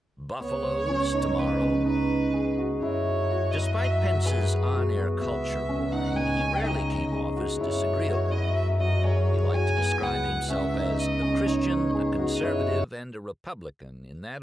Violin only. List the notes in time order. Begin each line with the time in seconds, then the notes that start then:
0.42 C#5
1.39 B4
1.87 B4
2.82 C#5
3.51 D#5
3.73 E5
3.84 D#5
3.89 E5
4.25 B4
5.21 E5
5.92 F#5
6.16 G#5
6.64 D#5
7.59 C#5
8.31 D#5
8.56 E5
8.79 D#5
9.04 C#5
9.53 G#5
10.03 F#5
10.51 E5
10.99 D#5
11.47 C#5
12.35 D#5
12.43 C#5